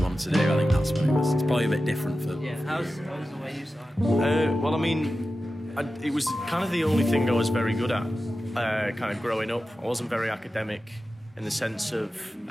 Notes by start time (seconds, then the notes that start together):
Already playing: D#3 D4 D#4 G4 A#4
0.30 D#3 D4 D#4, closed hi-hat
0.35 G4 C5, snare
0.70 kick, closed hi-hat
0.95 closed hi-hat
1.01 D3 C4
1.08 D#4 F#4
1.16 A4
3.97 G2 A#3
4.05 D4 F4
4.12 G#4
4.19 A4
6.27 C6
6.86 G2
6.93 A#3
7.01 D4
7.08 F4
7.15 A4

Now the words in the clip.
wanted to do, I think that's when it was. It's probably a bit different for. Yeah. for How's, you. how's the way you saw it? Uh, well, I mean, I, it was kind of the only thing I was very good at, uh, kind of growing up. I wasn't very academic in the sense of